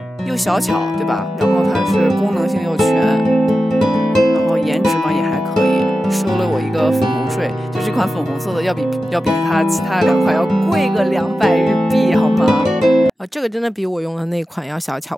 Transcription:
0.00 0.67 B2 soft
0.19 0.44 F#3 soft
0.46 0.68 F#3 soft
0.46 0.68 D#4 soft
0.69 2.76 E3 soft
0.69 1.18 E4 soft
0.69 1.38 B4 medium
0.94 1.41 G3 soft
1.18 1.63 B3 soft
1.41 1.87 G3 soft
1.41 1.74 C4 medium
1.41 1.75 A4 medium
1.64 2.10 B3 soft
1.75 1.92 D4 medium
1.75 1.93 B4 medium
1.88 2.80 G3 soft
1.93 2.10 C4 soft
1.93 2.10 A4 medium
2.10 2.55 B3 soft
2.10 2.77 G4 medium
2.32 2.78 C4 soft
2.56 2.79 B3 soft
2.79 4.80 E3 medium
2.79 3.24 C4 medium
2.79 3.78 A4 medium
3.02 3.47 A3 soft
3.25 3.69 C4 soft
3.48 3.92 A3 soft
3.70 4.15 C4 soft
3.81 4.14 D4 medium
3.81 4.14 B4 medium
3.94 4.84 A3 medium
4.15 4.61 C4 medium
4.15 4.39 E4 medium
4.15 4.81 C5 medium
4.39 4.84 D4 soft
4.62 4.85 C4 medium
4.85 6.23 E3 medium
4.85 5.33 E4 medium
4.85 5.52 B4 medium
5.09 5.55 G3 soft
5.33 5.79 B3 soft
5.56 6.03 G3 soft
5.56 6.23 C4 medium
5.56 6.24 A4 medium
5.80 6.27 B3 soft
6.04 6.27 G3 soft
6.27 6.99 A2 medium
6.27 6.97 B3 soft
6.27 6.98 G4 medium
6.52 6.76 E3 soft
6.78 6.99 E3 soft
6.78 6.99 C4 soft
7.01 9.24 B2 medium
7.01 7.50 B3 medium
7.01 7.73 G4 medium
7.27 7.74 D#3 soft
7.51 7.75 B3 soft
7.75 8.24 D#3 soft
7.75 7.99 B3 soft
7.75 8.48 F#4 soft
8.01 8.50 B3 soft
8.26 9.27 D#3 soft
8.52 9.01 B3 soft
8.77 9.27 C4 soft
9.02 9.27 B3 soft
9.26 11.38 E3 medium
9.26 9.78 E4 medium
9.26 9.98 B4 medium
9.52 10.01 G3 soft
9.78 10.25 B3 soft
10.01 10.48 G3 soft
10.01 10.69 C4 medium
10.01 10.70 A4 medium
10.26 10.72 B3 soft
10.50 11.42 G3 soft
10.72 11.19 B3 medium
10.72 11.39 G4 medium
10.97 11.42 C4 soft
11.20 11.43 B3 soft
11.43 13.10 E3 medium
11.43 11.89 C4 medium
11.43 12.44 A4 medium
11.66 12.13 A3 soft
11.90 12.36 C4 soft
12.14 12.58 A3 medium
12.37 12.81 C4 soft
12.48 12.64 D4 medium
12.48 12.65 B4 medium
12.60 13.10 A3 medium
12.65 12.81 F#4 medium
12.65 12.81 D5 medium
12.81 13.10 C4 medium
12.81 13.05 E4 medium
12.81 13.10 C5 medium
13.06 13.10 D4 soft

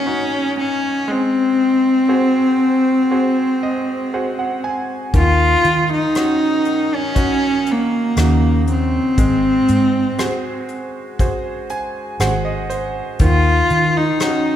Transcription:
0.00 1.04 D#3 medium
0.00 0.06 C#4 soft
0.00 0.58 C#4 medium
0.00 0.06 D#4 soft
0.00 0.07 F#4 soft
0.06 1.04 C#4 soft
0.06 1.04 D#4 soft
0.06 1.05 F#4 soft
0.60 1.12 C#4 medium
1.08 5.10 G#3 medium
1.08 4.64 C4 medium
2.08 3.07 F#4 soft
2.08 3.07 G#4 soft
2.08 3.07 C5 soft
3.11 4.10 F#4 soft
3.11 4.10 G#4 soft
3.11 4.10 C5 medium
3.63 4.10 D#5 medium
4.14 5.12 F#4 soft
4.14 5.12 G#4 soft
4.14 5.12 C5 soft
4.14 4.37 F#5 medium
4.39 4.62 F#5 medium
4.64 5.11 G#5 medium
5.14 5.54 D#2 medium
5.14 9.14 D#3 medium
5.14 5.88 F4 medium
5.14 kick medium
5.14 closed hi-hat medium
5.64 6.05 D#3 medium
5.64 closed hi-hat soft
5.94 6.96 D#4 medium
6.15 7.14 C#4 soft
6.15 7.13 D#4 soft
6.15 7.14 F#4 soft
6.15 cross-stick medium
6.15 closed hi-hat medium
6.65 closed hi-hat soft
6.95 7.73 C#4 medium
7.15 8.13 C#4 soft
7.15 8.14 D#4 soft
7.15 8.14 F#4 soft
7.15 kick medium
7.15 closed hi-hat medium
7.66 closed hi-hat soft
7.71 8.70 A#3 medium
8.17 8.98 D#2 medium
8.17 9.15 C#3 soft
8.17 9.15 D#4 soft
8.17 9.15 F#4 soft
8.17 cross-stick medium
8.17 closed hi-hat medium
8.67 closed hi-hat soft
8.73 10.68 C4 medium
9.18 9.58 G#1 medium
9.18 13.16 G#3 medium
9.18 kick medium
9.18 closed hi-hat medium
9.68 10.09 G#2 medium
9.68 closed hi-hat soft
10.18 11.16 F#4 soft
10.18 11.17 G#4 soft
10.18 11.17 C5 soft
10.18 cross-stick medium
10.18 closed hi-hat medium
10.68 closed hi-hat soft
11.19 12.17 F#4 soft
11.19 12.17 G#4 soft
11.19 12.17 C5 soft
11.19 kick medium
11.19 closed hi-hat medium
11.70 12.17 G#5 medium
11.70 closed hi-hat soft
12.20 13.00 G#1 medium
12.20 13.17 F#4 soft
12.20 13.17 G#4 soft
12.20 12.68 C5 soft
12.20 12.43 F#5 medium
12.20 cross-stick medium
12.20 closed hi-hat medium
12.45 12.68 D#5 medium
12.70 13.16 C5 medium
12.70 closed hi-hat soft
13.19 13.60 D#2 medium
13.19 14.55 D#3 medium
13.19 13.99 F4 medium
13.19 kick medium
13.19 closed hi-hat medium
13.70 14.11 D#3 medium
13.70 closed hi-hat soft
13.97 14.55 D#4 medium
14.20 14.55 C#4 soft
14.20 14.55 D#4 soft
14.20 14.55 F#4 medium
14.20 cross-stick medium
14.20 closed hi-hat medium

